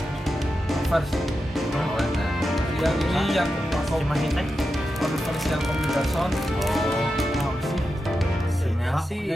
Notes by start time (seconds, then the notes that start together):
Already playing: D4
0.00 G1 F3 F4, ride
0.26 A3 C4 D4 D#4 F4 G4 A4, kick, snare, ride
0.41 F1, kick, ride
0.69 A3 D#4 F4 G4 C5, snare, ride
0.85 G1, kick, ride
1.12 A1 A3 D#4 F4 G4 C5, kick, snare, ride
1.28 A#1 A#2 A#3 D5 A5 C6, kick, ride
1.55 A#3 D4 F4 A4 C5, snare, ride
1.71 C2 A3 C4 D4 A4, ride
1.98 A#3 D4 F4 A4 D5, kick, snare, ride
2.14 F2 C4 F4 A4 C5, kick, ride
2.42 A#3 D4 F4 A4 A#4 D5, snare, ride
2.57 D#2, kick, ride
2.85 D2 A#3 D4 F4 G4 A4 A#4 C5, kick, snare, ride
3.01 D#2 D#3 D5 G5 D6, kick, ride
3.29 A#3 D4 D#4 G4 D5, snare, ride
3.44 C2, ride
3.72 A#3 D4 D#4 G4 D5, kick, snare, ride
3.87 A#1, kick, ride
4.15 A#3 D4 D#4 G4 F5, snare, ride
4.30 D2, kick, ride
4.58 A#1 A#3 D4 D#4 G4 A#4, kick, snare, ride
4.74 C2 C3 G3 A#3 D#4 G4 C5 A#5 D6, kick, ride
5.01 F3 A#3 D4 D#4 F4 G4 C5, snare, ride
5.17 A#1 A3 A4, ride
5.45 A3 A#3 D4 D#4 G4 A4 C5, kick, snare, ride
5.61 G1 A#3 D4 D#4 A#4, kick, ride
5.89 A#3 D4 D#4 G4 C5, snare, ride
6.04 D2, kick, ride
6.32 C2 G3 A#3 D4 D#4 G4 C5, kick, snare, ride
6.48 F1 A3 C4 D#4 A4 G5, kick, ride
6.75 A3 D#4 F4 G4 D5, snare, ride
6.91 A1, ride
7.18 A3 D#4 F4 G4 D5, kick, snare, ride
7.34 C2, kick, snare
7.62 A3 D#4 F4 G4 C5, high tom
7.70 high tom
7.78 G1, kick, mid tom
8.05 A1 A3 D#4 F4 G4 D5, floor tom
8.13 floor tom
8.21 A#1 A#3 C4 D4 A4 A#4 C5 D5, kick, floor tom, crash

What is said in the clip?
apa sepatu converse. Oh yang kayak converse yang gitu. ini yang cimahi teh. Converse yang kom de garçon oh. Nah sih sebenarnya sih ya